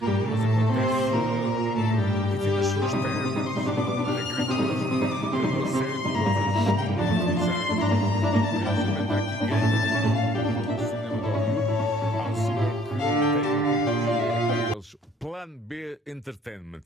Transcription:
0.05 cello G2, viola G3, violin G4 G5
0.26 cello A2, viola A3, violin A4 A5
0.68 cello C3, viola C4, violin C5 C6
1.12 cello A#2, viola A#3, violin A#4 A#5
1.76 cello A2, viola A3, violin A4 A5
1.96 cello G2, viola G3, violin G4 G5
2.38 cello G2, viola G3, violin G4 G5
2.81 cello C3, viola C4, violin G4 D#6
2.93 cello C3, viola G3, violin D#4
3.04 cello C3, viola D#3, violin C4
3.14 cello C3, viola G3, violin D#4
3.24 cello C3, viola C4, violin G4
3.35 cello C3, viola G3, violin D#4
3.46 violin C6
3.56 cello C3, viola G3, violin D#4
3.65 cello B2, viola D4, violin G4 D6
3.77 cello B2, viola B3, violin D4
3.87 cello B2, viola G3, violin B3
3.97 cello B2, viola B3, violin D4
4.06 cello B2, viola D4, violin G4 F6
4.38 cello B2, viola B3, violin D4
4.48 cello C3, viola C4, violin G4 D#6
4.58 cello C3, viola G3, violin D#4
4.69 cello C3, viola D#3, violin C4
4.80 cello C3, viola G3, violin D#4
4.90 cello C3, viola C4, violin G4
5.01 cello C3, viola G3, violin D#4
5.12 violin D6
5.22 cello C3, viola G3, violin D#4
5.32 cello C3, viola C4, violin G4 C6
5.43 cello C3, viola G3, violin D#4
5.53 cello C3, viola D#3, violin C4
5.63 cello C3, viola G3, violin D#4
5.73 cello C3, viola C4, violin G4 C6
6.04 cello C3, viola G3, violin D#4
6.15 cello G2, viola A#3, violin E4 A#5
6.25 cello G2, viola G3, violin A#3
6.35 cello G2, viola E3, violin G3
6.45 cello G2, viola G3, violin A#3
6.55 cello G2, viola A#3, violin E4
6.66 cello G2, viola G3, violin A#3
6.78 violin G5
6.87 cello G2, viola G3, violin A#3
6.96 cello F2, viola D4, violin F4 A5
7.06 cello F2, violin D4
7.10 viola A3
7.16 cello F2, violin A3
7.20 viola F3
7.26 cello F2, viola A3, violin D4
7.36 cello F2, violin F4 C6
7.41 viola D4
7.68 cello F2, viola A3, violin D4
7.77 violin E4 A#5
7.81 cello G2, viola D4
7.89 cello G2, viola A#3, violin D4
8.01 cello G2, viola G3, violin A#3
8.12 cello G2, viola A#3, violin D4
8.22 cello G2, viola D4, violin E4
8.33 cello G2, viola A#3, violin D4
8.43 violin A5
8.53 cello G2, viola A#3, violin D4
8.64 cello G2, viola D4, violin E4 G5
8.77 cello G2, viola A#3, violin D4
8.87 cello G2, viola G3, violin A#3
8.98 cello G2, viola A#3, violin D4
9.06 cello G2, viola D4, violin E4 G5
9.40 cello G2, viola A#3, violin D4
9.50 cello A2, viola C#4, violin E4 A5
9.61 cello A2, viola A3, violin C#4
9.71 cello A2, viola E3, violin A3
9.82 cello A2, viola A3, violin C#4
9.91 cello A2, viola C#4, violin E4
10.02 cello A2, viola A3, violin C#4
10.15 violin F5
10.23 cello A2, viola A3, violin C#4
10.34 cello A#2, viola D4, violin G4 G5
10.44 cello A#2, viola A#3, violin D4
10.56 cello A#2, viola G3, violin A#3
10.67 cello A#2, viola A#3, violin D4 E5
10.77 cello A#2, viola D4, violin G4 D5
11.10 cello A#2, viola A#3, violin D4
11.22 cello A2, viola E4, violin A4 C#5
11.33 cello A2, viola C#4, violin E4
11.45 cello A2, viola A3, violin C#4
11.56 cello A2, viola C#4, violin E4
11.67 cello A2, viola E4, violin A4
11.79 cello A2, viola C#4
12.01 cello A2, viola C#4
12.13 cello A2, viola E4
12.25 cello A2, viola C#4
12.34 cello A2, viola A3, violin F4
12.46 cello A2, viola C#4
12.56 cello A2, viola E4, violin G4
12.90 cello A2, viola C#4
12.99 cello D3, violin A4 F5, viola A4
13.21 violin A4 G5
13.43 cello D3, viola G4, violin A4 A5
13.64 violin A4 F5
13.86 cello A#2, viola F4, violin D5 G5
14.07 violin D5 F5
14.19 violin E5
14.29 cello A#2, violin D5 F5
14.49 violin D5 G5
14.70 viola A4

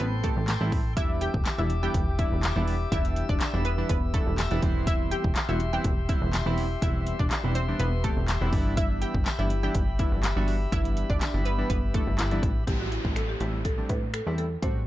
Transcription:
Already playing: pipe organ A4 G5 C6
0.00 analog synth bass A1, synth pluck B3 B4
0.23 synth keys E3 G3 A3 C4 G4, synth pluck A3 A4, kick, closed hi-hat
0.36 analog synth bass A1
0.48 snare, clap, closed hi-hat, tambourine
0.61 analog synth bass A1, synth keys E3 G3 A3 C4 E4
0.72 kick, open hi-hat
0.96 analog synth bass E1, synth keys E3 G3 B3 D4 E4, synth pluck E4 E5, pipe organ G4 E5 D6, kick, closed hi-hat
1.21 synth pluck G4 G5, closed hi-hat
1.34 analog synth bass E1, kick
1.45 snare, clap, closed hi-hat, tambourine
1.58 analog synth bass E1, synth keys E3 G3 B3 D4 E4, synth pluck E4 E5
1.70 closed hi-hat
1.83 synth keys E3 G3 B3 D4 E4, synth pluck G4 G5
1.94 analog synth bass E1, kick, closed hi-hat
2.18 synth keys E3 G3 B3 D4 E4, synth pluck E4 E5, kick, closed hi-hat
2.32 analog synth bass E1
2.43 snare, clap, closed hi-hat, tambourine
2.56 analog synth bass E1, synth keys E3 G3 B3 D4 E4
2.68 open hi-hat
2.92 analog synth bass E1, synth keys E3 G3 B3 D4 G4, synth pluck E4 E5, pipe organ E6, kick, closed hi-hat
3.05 closed hi-hat
3.16 closed hi-hat
3.29 analog synth bass E1, synth pluck D4 D5, kick
3.41 snare, clap, closed hi-hat, tambourine
3.53 analog synth bass E1, synth keys E3 G3 B3 D4 E4
3.65 synth pluck B3 B4, closed hi-hat
3.78 synth keys E3 G3 B3 D4 E4
3.89 analog synth bass E1, synth pluck B3 B4, kick, closed hi-hat
4.14 synth keys E3 G3 B3 D4 E4, synth pluck A3 A4, kick, closed hi-hat
4.27 analog synth bass E1
4.38 snare, clap, closed hi-hat, tambourine
4.51 analog synth bass E1, synth keys E3 G3 B3 D4 E4, closed hi-hat
4.62 analog synth bass E1, synth keys E3 G3 B3 C4 E4, pipe organ G4 C6, kick, closed hi-hat
4.87 synth pluck E4 E5, kick, closed hi-hat
5.11 synth pluck G4 G5, closed hi-hat
5.24 analog synth bass E1, kick
5.36 snare, clap, closed hi-hat, tambourine
5.48 analog synth bass E1, synth keys E3 G3 B3 C4 F#4, synth pluck E4 E5
5.60 closed hi-hat
5.73 synth keys E3 G3 B3 C4 E4, synth pluck G4 G5
5.84 analog synth bass E1, kick, closed hi-hat
6.09 synth keys E3 G3 B3 C4 E4, synth pluck E4 E5, kick, closed hi-hat
6.22 analog synth bass E1
6.33 snare, clap, closed hi-hat, tambourine
6.46 analog synth bass E1, synth keys E3 G3 B3 C4 E4
6.58 open hi-hat
6.82 analog synth bass E1, synth keys E3 G3 B3 C4 E4, synth pluck E4 E5, kick, closed hi-hat
7.07 closed hi-hat
7.19 analog synth bass E1, synth pluck D4 D5, kick
7.31 snare, clap, closed hi-hat, tambourine
7.44 analog synth bass E1, synth keys E3 G3 B3 C4 E4
7.55 synth pluck C4 C5, closed hi-hat
7.68 synth keys E3 G3 B3 C4 D4
7.79 analog synth bass E1, synth pluck B3 B4, closed hi-hat
8.04 synth keys E3 G3 B3 C4 G4, synth pluck A3 A4, kick, closed hi-hat
8.17 analog synth bass E1
8.28 snare, clap, closed hi-hat, tambourine
8.41 analog synth bass E1, synth keys E3 G3 B3 C4 E4
8.53 analog synth bass G1, synth keys E3 G3 B3 D4 E4, pipe organ G4 B5, kick, open hi-hat
8.77 synth pluck E4 E5, kick, closed hi-hat
9.02 synth pluck G4 G5, closed hi-hat
9.14 analog synth bass G1, kick
9.26 snare, clap, closed hi-hat, tambourine
9.39 analog synth bass G1, synth keys E3 G3 B3 D4 E4, synth pluck E4 E5
9.50 closed hi-hat
9.63 synth keys E3 G3 B3 D4 E4, synth pluck G4 G5
9.75 analog synth bass G1, kick, closed hi-hat
9.99 synth keys E3 G3 B3 D4 E4, synth pluck E4 E5, kick, closed hi-hat
10.12 analog synth bass G1
10.23 snare, clap, closed hi-hat, tambourine
10.36 analog synth bass G1, synth keys E3 G3 B3 D4 F#4
10.48 open hi-hat
10.72 analog synth bass G1, synth keys E3 G3 B3 D4 E4, synth pluck E4 E5, kick, closed hi-hat
10.85 closed hi-hat
10.97 closed hi-hat
11.10 analog synth bass G1, synth pluck D4 D5, kick
11.21 snare, clap, closed hi-hat, tambourine
11.34 analog synth bass G1, synth keys E3 G3 B3 D4 E4
11.45 synth pluck B3 B4, closed hi-hat
11.58 synth keys E3 G3 B3 D4 E4
11.70 analog synth bass G1, synth pluck B3 B4, kick, closed hi-hat
11.94 synth keys E3 G3 B3 D4 E4, synth pluck A3 A4, kick, closed hi-hat
12.07 analog synth bass G1
12.19 analog synth bass G1, marimba E4, snare, clap, closed hi-hat, tambourine
12.31 synth keys E3 G3 B3 D4 E4, closed hi-hat
12.43 analog synth bass A1, kick, closed hi-hat
12.67 analog synth bass A1, synth keys G3 A3 C4 E4, marimba G4, kick, closed hi-hat, downlifter
12.80 marimba F#4
12.92 marimba E4, closed hi-hat
13.04 analog synth bass A1, synth keys G3 A3 C4 E4, kick
13.16 marimba A4, finger snap, closed hi-hat
13.29 marimba G4
13.40 analog synth bass A1, synth keys G3 A3 C4 E4, marimba G4, closed hi-hat
13.65 marimba A4, kick, closed hi-hat
13.78 synth keys G3 A3 C4 D4
13.89 analog synth bass A2, marimba B4, kick, closed hi-hat
14.14 marimba A4, finger snap, closed hi-hat
14.26 analog synth bass E2, synth keys G3 A3 C4 E4
14.38 marimba A4, closed hi-hat
14.62 analog synth bass A1, synth keys G3 A3 C4 F#4, marimba C5, kick, closed hi-hat

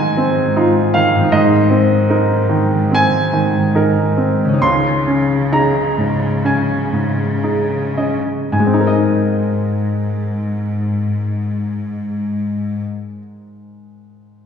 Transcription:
Already playing: harp G#2 C4 D#4 F4, cello section G#2, grand piano G#2 D#3 C4 D#4 F4 G#5 A#5 C6
0.17 grand piano C4
0.56 grand piano D#4 F4
0.94 grand piano D#3 F5
1.15 harp G#2
1.19 harp C4
1.24 harp D#4
1.29 grand piano G#2 D#5, harp A#4
1.33 cello section G#2
1.70 grand piano C4
2.10 grand piano D#4 A#4
2.49 grand piano D#3
2.91 grand piano C4 G#5
3.33 grand piano D#3
3.75 grand piano D#4 A#4
4.17 grand piano C4
4.45 harp C#3
4.49 harp C#4
4.53 harp D#4
4.58 grand piano C#2 C6, harp G#4
4.64 cello section C#3
5.07 grand piano C#4
5.52 grand piano D#4 G#4 A#5
5.98 grand piano G#2
6.44 grand piano C#4 G#5
6.93 grand piano G#2
7.43 grand piano D#4 G#4
7.97 grand piano C#4 D#5
8.52 grand piano G#2 G#5, harp G#2, cello section G#2
8.59 grand piano G#3, harp G#3
8.66 grand piano C4, harp C4
8.73 grand piano D#4, harp D#4
8.80 grand piano A#4, harp A#4
8.87 grand piano D#5, harp D#5

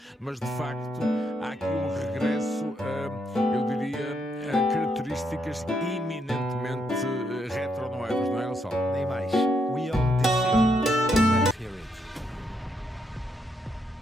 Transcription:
0.41 nylon-string guitar B2
1.00 nylon-string guitar A3 B3 D4
1.61 nylon-string guitar F#2
2.20 nylon-string guitar A3 B3 D4
2.79 nylon-string guitar G2
3.35 nylon-string guitar A3 B3 G4
3.93 nylon-string guitar D3
4.52 nylon-string guitar A3 B3 G4
5.10 nylon-string guitar E2
5.68 nylon-string guitar G3 D4 E4
6.29 nylon-string guitar B2
6.89 nylon-string guitar G3 D4 E4
7.50 nylon-string guitar F#2
8.09 nylon-string guitar B3 C#4 F#4
8.71 nylon-string guitar F#2
9.32 nylon-string guitar A#3 C#4 F#4
9.93 upright bass B1, nylon-string guitar B2
10.24 nylon-string guitar F#3, twelve-string acoustic guitar F#4
10.52 upright bass B1, nylon-string guitar A3
10.82 nylon-string guitar D4, twelve-string acoustic guitar A4
11.09 upright bass F#2, nylon-string guitar A3, twelve-string acoustic guitar B4
11.16 twelve-string acoustic guitar A4
11.41 nylon-string guitar D4
11.46 twelve-string acoustic guitar B4

